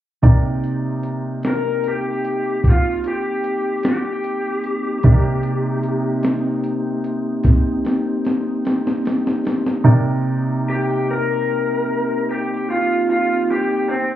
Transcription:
0.22 C3 A#3 C4 D#4 G4 A#4 D5, kick, closed hi-hat
0.64 closed hi-hat
1.03 closed hi-hat
1.43 snare, closed hi-hat
1.48 A#4
1.84 G4, closed hi-hat
2.25 closed hi-hat
2.64 kick, closed hi-hat
2.69 F4
3.04 G4, closed hi-hat
3.44 closed hi-hat
3.83 snare, closed hi-hat
3.89 G4
4.24 closed hi-hat
4.64 closed hi-hat
5.03 C3 D#4 G4 A#4 D5, kick, closed hi-hat
5.07 A#3 C4 D#4
5.43 closed hi-hat
5.83 closed hi-hat
6.23 snare, closed hi-hat
6.64 closed hi-hat
7.04 closed hi-hat
7.44 kick, snare, closed hi-hat
7.85 snare, closed hi-hat
8.25 snare, closed hi-hat
8.65 snare, closed hi-hat
8.87 snare
9.05 snare, closed hi-hat
9.27 snare
9.45 snare, closed hi-hat
9.66 snare
9.84 C3 A#3 C4 D#4 G4 A#4 D5
10.70 G4
11.11 A#4
12.31 G4
12.70 F4
13.10 F4
13.51 G4
13.89 C4

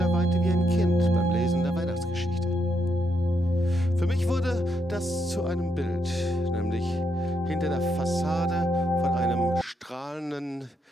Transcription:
Already playing: F2 F3 A#3 F4 C5 G#5
1.19 F2 F3
4.16 G5

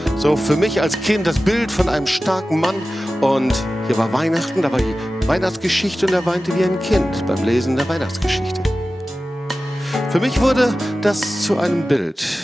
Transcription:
0.06 C#2 G#2 G#3 C#4 E4 C#5, kick, closed hi-hat
0.51 closed hi-hat
0.93 C#2, cross-stick, closed hi-hat
1.36 kick, closed hi-hat
1.79 F#4, kick, closed hi-hat
2.21 G#2 G#4, closed hi-hat
2.64 E4, cross-stick, closed hi-hat
2.85 closed hi-hat
3.07 G#3 C#4 E4 C#5, closed hi-hat
3.49 A2 A3 C#4 E4 B4, kick, closed hi-hat
3.93 closed hi-hat
4.36 A2 C#4, cross-stick, closed hi-hat
4.79 A4, kick, closed hi-hat
5.21 E4, kick, closed hi-hat
5.65 E2, closed hi-hat
6.07 cross-stick, closed hi-hat
6.29 closed hi-hat
6.50 A3 C#4 E4 C#5, closed hi-hat
6.93 F#2 C#3 A3 C#4 F#4 C#5, kick, closed hi-hat
7.36 E4, closed hi-hat
7.79 F#2, cross-stick, closed hi-hat
8.22 F#4, kick, closed hi-hat
8.65 A4, kick, closed hi-hat
9.07 C#3, closed hi-hat
9.50 cross-stick, closed hi-hat
9.93 A3 C#4 F#4 G#4, closed hi-hat
10.36 G#2 D#3 G#3 C#4 D#4 F#4 B4, kick, closed hi-hat
10.80 D#4, closed hi-hat
11.22 G#2, cross-stick, closed hi-hat
11.65 C#4, closed hi-hat

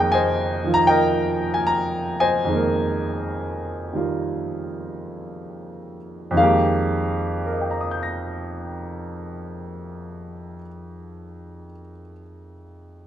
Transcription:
Already playing: F2 D#3 G#3 A#3 G#4 A#4 D#5
0.00 G5
0.12 C5 D#5 G#5
0.64 D#3 F3 F4
0.74 A#5
0.87 A#4 D#5 G5
1.54 G#5
1.67 A#5
2.20 C5 D#5 G#5
2.45 F2 D#3
2.49 G#3 A#3
2.55 A#4
3.93 D#3 G3 F4
6.31 F2 D#3
6.37 G#3 A#3 F5
6.43 G4
7.46 A#4
7.53 D#5
7.61 G5
7.71 A#5
7.81 D#6
7.91 G6
8.03 A#6

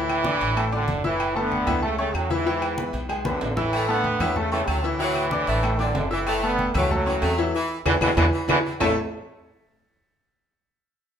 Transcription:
Already playing: D2 A2 E3 E4 E5
0.09 high conga, low agogo, claves
0.24 D4 D5 D6, high conga
0.41 A1, high conga, low agogo
0.56 A3 A4 A5, high conga, low agogo, claves
0.72 F#2 D3 D4 D5 D6, high conga, low agogo
0.88 F#1, high conga, low agogo
1.04 A2 E3 E4 E5 E6, high conga
1.20 high conga, low agogo, claves
1.36 D3 A3 B3 A4 A5, high conga
1.51 high conga, low agogo
1.67 C#2 E3 E4 E5, high conga, low conga, low agogo, claves
1.82 C#3 A3 A4 A5, high conga
1.98 C#3 A3 C#4 C#5 C#6, high conga, low agogo
2.14 E2 A2 F#3, high conga, low agogo, claves
2.30 G#2 E3 E4 E5, high conga
2.46 E3 E4 E5, high conga, low agogo
2.62 high conga, low agogo, claves
2.78 B3 B4 B5, high conga
2.93 B1, high conga, low agogo
3.09 G#3 G#4 G#5, high conga, low agogo, claves
3.25 F#2 D3 B3 B4 B5, high conga, low agogo
3.41 A1, low timbale, low agogo
3.56 A2 E3 E4 E5 E6, low conga
3.73 A3, high conga, low agogo, claves
3.88 D3 A3 B3 A4 A5, high conga
4.04 high conga, low agogo
4.20 E2 E3 F#3 E4 E5, high conga, low conga, low agogo, claves
4.36 C#3 A3 A4 A5, high conga, low conga
4.52 C#3 E3 A3 C#4 C#5 C#6, high conga, low agogo
4.68 D2 A2 F#3 A3, high conga, low agogo, claves
4.84 A2 E3 E4 E5
4.99 E3 F#3 E4 E5, high conga, low agogo
5.15 high conga, low agogo, claves
5.31 D4 D5 D6, high conga
5.47 A1 A3, high conga, low agogo
5.63 A3 A4 A5, high conga, low agogo, claves
5.79 F#2 D3 E3 D4 D5 D6, high conga, low agogo
5.95 F#1, high conga, low timbale, low agogo
6.10 A2 E3 E4 E5 E6
6.27 A3, high conga, low agogo, claves
6.43 D3 A3 B3 A4 A5, high conga
6.59 high conga, low agogo
6.74 C#2 C#3 E3 F#3 A3 E4 E5, high conga, low conga, low agogo, claves
6.91 A2 F#3 A3 A4 A5, high conga, low conga
7.06 E3 C#4 C#5 C#6, high conga, low agogo
7.22 E2 A3, high conga, low timbale, low agogo, claves
7.38 A2 E3 F#3 E4 E5
7.54 E3
7.86 E2 B2 D3 E3 E4 G#4 B4, high conga, high timbale, claves
8.01 E2 B2 D3 E3 G#3 E4 G#4 B4, high conga, high timbale, claves
8.17 E2 B2 D3 E3 E4 G#4 B4, high conga, high timbale, claves
8.33 E3
8.48 E2 B2 D3 E3 E4 G#4 B4, high conga, high timbale, claves
8.64 E3
8.80 A1 A2 A3 E4 A4 C#5 E5 A5, low conga, low timbale, claves

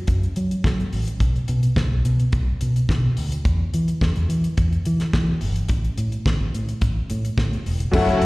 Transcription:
0.07 F#2, kick, closed hi-hat
0.23 closed hi-hat
0.36 F#3, closed hi-hat
0.51 closed hi-hat
0.64 F#3, kick, snare
0.80 closed hi-hat
0.93 A1, open hi-hat
1.08 closed hi-hat
1.20 B1, kick, closed hi-hat
1.36 closed hi-hat
1.48 B2, closed hi-hat
1.63 closed hi-hat
1.76 B1, kick, snare
1.92 B1
2.05 B2, closed hi-hat
2.20 closed hi-hat
2.32 B1, kick, closed hi-hat
2.61 B2, closed hi-hat
2.76 closed hi-hat
2.89 B2, kick, snare
3.17 D2, open hi-hat
3.32 closed hi-hat
3.45 E2, kick, closed hi-hat
3.74 E3, closed hi-hat
3.88 closed hi-hat
4.01 E2, kick, snare
4.16 E2, closed hi-hat
4.29 E3, closed hi-hat
4.44 closed hi-hat
4.57 E2, kick, closed hi-hat
4.73 closed hi-hat
4.85 E3, closed hi-hat
5.00 snare, closed hi-hat
5.13 E3, kick, snare
5.41 G1, open hi-hat
5.56 closed hi-hat
5.69 A1, kick, closed hi-hat
5.84 closed hi-hat
5.97 A2, closed hi-hat
6.12 closed hi-hat
6.26 A1, kick, snare
6.41 A1
6.54 A2, closed hi-hat
6.69 closed hi-hat
6.81 A1, kick, closed hi-hat
7.10 A2, closed hi-hat
7.25 closed hi-hat
7.38 A2, kick, snare
7.53 closed hi-hat
7.66 E1, open hi-hat
7.80 closed hi-hat
7.92 F#1 F#3 A3 C#4 E4 F#4 A4 F#5, kick, crash
8.09 closed hi-hat
8.21 F#2, closed hi-hat

